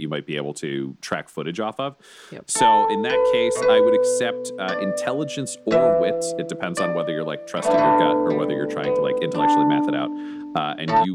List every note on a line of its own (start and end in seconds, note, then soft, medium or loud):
0.00 1.36 G4 medium
2.55 4.75 A4 medium
3.10 3.62 B4 medium
3.55 5.71 B2 medium
3.62 5.67 B4 medium
4.68 6.53 D5 medium
5.71 8.81 E3 medium
5.71 7.44 E5 loud
6.77 8.61 D5 loud
7.57 7.84 G3 soft
7.62 10.94 A3 soft
7.62 8.83 B3 soft
7.67 9.34 D4 soft
7.67 10.31 E4 soft
7.74 10.88 B2 medium
7.74 10.09 G4 soft
7.78 9.97 A4 medium
7.78 9.83 B4 medium
8.30 10.36 G3 soft
8.84 10.90 B3 soft
9.35 11.05 D4 soft
10.88 11.05 A2 medium
10.88 10.96 A4 medium
10.96 11.04 A4 medium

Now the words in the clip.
you might be able to track footage off of. Yep. So in that case, I would accept uh, intelligence or wit. It depends on whether you're like trusting your gut or whether you're trying to like intellectually math it out. Uh, and you